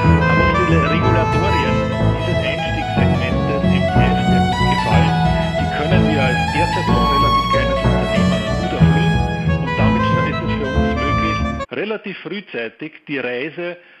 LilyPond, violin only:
\new Staff \with { instrumentName = "Violin" } { \time 3/4 \key a \minor \tempo 4 = 186 r2. | r4 a''8 b''8 c''8. e''16~ | \key a \major e''8 e''4~ e''16 gis''8. fis''8 | e''8 d''8 cis''4 e''8. fis''16~ |
fis''8 fis''4~ fis''16 b''8. a''8 | gis''8 fis''8 e''4 fis''8. e''16~ | e''8 gis''4~ gis''16 a''8. b''8 | cis'''2 cis''8. e''16~ |
e''8 e''8 d''8 e''8 d''8 fis''8 | gis''2 r4 | \key a \minor r2. | r2. | }